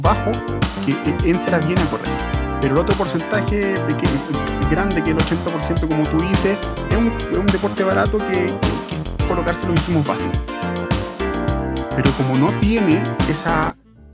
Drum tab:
HH |x-xxxxxxxxxxx-xx|x-xxxxxxxxxxx-xx|x-xxxxxxxxxxx-xx|x-xxxxxxxxxxxxxx|
CP |----x-------x---|----x-------x---|----x-------x---|----x-------x---|
SD |----o-------o---|----o-------o---|----o-------o---|----o-------o---|
BD |o---o---o---o---|o---o---o---o---|o---o---o---o---|o---o---o---o---|

HH |x-xxxxxxxxxxx-xx|x-xxxxxxxxxxx-xx|
CP |----x-------x---|----x-------x---|
SD |----o-------o---|----o-------o---|
BD |o---o---o---o---|o---o---o---o---|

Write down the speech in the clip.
bajo, que eh, entra bien a correr. Pero el otro porcentaje peque- grande, que el 80%, como tú dices, es un, es un deporte barato que, que- que es colocarse los insumos básicos. Pero como no tiene esa,